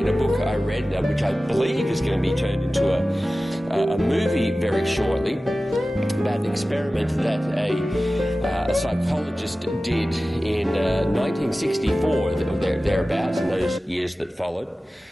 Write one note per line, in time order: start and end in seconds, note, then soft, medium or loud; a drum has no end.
0.00 0.98 G1 medium
0.00 0.99 G2 medium
0.00 0.49 F3 medium
0.00 0.49 A#3 medium
0.00 0.49 C4 medium
0.05 0.28 A4 medium
0.29 1.03 C5 medium
0.51 1.01 F3 medium
0.51 1.01 A#3 soft
0.51 1.02 C4 medium
1.01 1.25 D2 medium
1.01 1.98 D3 medium
1.01 1.49 D5 medium
1.27 1.72 F3 medium
1.27 1.72 A#3 medium
1.27 1.72 C4 medium
1.54 1.78 G4 medium
1.76 2.71 E3 medium
1.76 2.71 A#3 medium
1.76 2.27 A#4 loud
2.00 2.95 C2 medium
2.00 2.97 C3 soft
2.27 2.75 C5 medium
2.75 3.20 E3 medium
2.75 3.21 A#3 medium
2.75 3.21 C#4 medium
2.75 3.45 C#5 medium
2.99 3.95 G2 medium
2.99 3.22 G2 medium
3.23 3.93 E3 medium
3.23 3.94 A#3 medium
3.23 3.94 C#4 medium
3.76 4.00 G4 medium
3.98 4.93 F2 medium
3.98 4.94 F3 soft
3.98 4.47 A3 soft
3.98 4.48 E4 medium
3.98 4.48 G4 medium
3.98 4.24 A4 medium
4.26 4.70 C5 medium
4.71 4.92 A3 medium
4.71 4.93 E4 medium
4.71 4.93 G4 medium
4.71 5.46 D5 medium
4.96 5.20 C2 medium
4.96 5.93 C3 medium
4.96 5.28 A3 soft
4.96 5.29 E4 medium
4.96 5.29 G4 medium
5.46 5.93 A3 soft
5.46 5.94 E4 medium
5.46 5.94 G4 medium
5.46 5.72 D5 medium
5.72 6.22 C5 loud
5.95 6.90 G#2 medium
5.95 6.92 G#2 medium
5.95 6.41 F#3 medium
5.95 6.41 A#3 medium
5.95 6.42 C4 medium
6.20 6.69 G#4 medium
6.45 7.15 F#3 soft
6.45 7.15 A#3 soft
6.45 7.15 C4 medium
6.71 7.40 G#4 medium
6.93 7.16 D#2 medium
6.93 7.90 D#3 medium
7.18 7.63 F#3 medium
7.18 7.64 A#3 medium
7.18 7.64 C4 medium
7.69 8.41 F3 medium
7.69 8.42 A3 medium
7.69 8.42 D4 medium
7.69 7.94 F#4 medium
7.92 8.87 A#1 medium
7.92 8.89 A#2 medium
7.92 8.17 A4 medium
8.19 8.41 C5 medium
8.42 9.12 F3 medium
8.42 9.13 A3 medium
8.42 9.13 D4 soft
8.42 8.67 D5 medium
8.68 9.39 D5 medium
8.92 9.14 F2 medium
8.92 9.88 F2 medium
9.16 9.86 F3 medium
9.16 9.86 A3 medium
9.16 9.86 D4 medium
9.39 9.66 C5 medium
9.67 10.66 A#4 loud
9.90 10.85 E2 medium
9.90 10.63 E3 medium
9.90 10.40 A#3 medium
9.90 10.40 D4 soft
9.90 10.40 G4 medium
10.64 11.09 G3 medium
10.64 11.10 C#4 medium
10.64 11.10 F4 medium
10.64 11.67 A4 medium
10.88 11.11 A1 medium
10.88 11.85 A2 medium
11.14 11.84 G3 medium
11.14 11.84 C#4 medium
11.14 11.84 F4 medium
11.64 11.86 G4 medium
11.86 12.81 D2 medium
11.86 12.83 D3 medium
11.86 12.19 F3 soft
11.86 12.19 C4 medium
11.86 12.19 E4 medium
11.86 12.11 A4 medium
11.86 kick medium
11.86 cross-stick medium
11.86 snare soft
12.11 12.87 C5 medium
12.11 snare soft
12.36 13.07 F3 medium
12.36 13.07 C4 medium
12.36 13.07 E4 medium
12.36 snare soft
12.61 kick soft
12.61 cross-stick medium
12.61 snare soft
12.85 13.08 A1 medium
12.85 13.78 A2 soft
12.85 13.36 D5 medium
12.85 kick medium
12.85 snare soft
13.11 13.56 F3 medium
13.11 13.56 C4 medium
13.11 13.56 E4 medium
13.11 snare soft
13.35 13.61 D5 medium
13.35 cross-stick medium
13.35 snare soft
13.60 13.78 F#3 medium
13.60 13.78 C4 medium
13.60 13.78 C5 medium
13.60 kick soft
13.60 snare soft